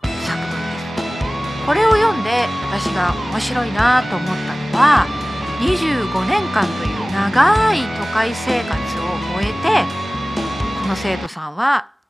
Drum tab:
CC |x-x-x-x-|x-x-x-x-|x-x-x-x-|x-x-x-x-|
SD |----o---|----o---|----o--o|----o--o|
BD |o----o--|o----o--|o----o--|o----o--|

CC |x-x-x-x-|x-x-x-x-|
SD |----o--o|----o---|
BD |o----o--|o----o--|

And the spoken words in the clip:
作文ですこれを読んで私が面白いなと思ったのは 25年間という長 い都会生活を終えてこの生徒さんは